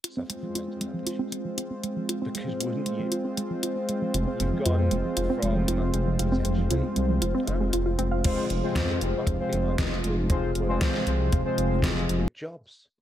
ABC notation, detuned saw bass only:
X:1
M:4/4
L:1/8
Q:1/4=117
K:Fm
V:1 name="Detuned saw bass" clef=bass
z8 | z8 | F,,, F,,, F,, F,,, F,,, F,,, F,,, F,,, | F,,, F,,, C,, C,, F,,, F,,, F,,, F,,, |
F,,, F,,, F,, F,,, F,,, F,,, F,,, F,,, | F,,, F,,, C,, C,, F,,, F,,, F,,, F,,, |]